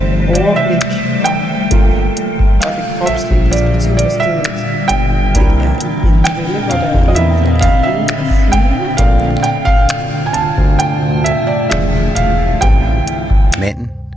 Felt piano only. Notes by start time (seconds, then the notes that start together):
Already playing: G3 C4 E4 C5 E5
0.33 D5
0.56 E5
1.24 G5
1.71 A3 A#3 F4
2.60 F5
3.06 E5
3.51 D5
3.97 D5
4.20 E5
4.88 G5
5.34 A#3 D4 E4
6.24 G5
6.70 F5
7.08 D#5
7.15 A#3 D4 E4 E5
7.61 F5
7.83 E5
8.52 G5
8.97 A3 C4 D4 F5
9.43 G5
9.65 F5
10.26 G#5
10.33 A5
10.79 G5
11.24 E5
11.47 D5
11.70 F3 G#3 D4 E5
12.15 F5
12.61 E3 G3 C4 G5